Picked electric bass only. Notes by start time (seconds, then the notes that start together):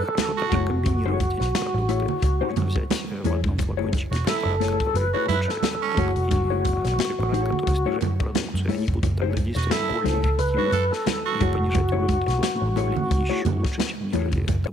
0.52 F#1
0.72 F1
0.86 F#1
1.41 B1
1.74 A1
2.23 C#2
2.56 F#2
3.25 E2
3.44 F1
3.59 F#1
4.11 E1
4.26 muted picked electric bass stroke
4.45 F#1
4.94 F#1
5.29 F#2
5.98 F#1
6.17 F1
6.32 F#1
6.85 B1
7.19 A1
7.67 C#2
8.02 F#2
8.54 F#2
8.88 F1
9.03 F#1
9.56 E1
9.90 muted picked electric bass stroke
10.05 C#2
10.38 C#2
10.72 F#2
11.41 F#1
11.58 F1
11.75 F#1
12.28 B1
12.62 A1
13.11 C#2
13.45 F#2
14.14 E2
14.33 F1
14.48 F#1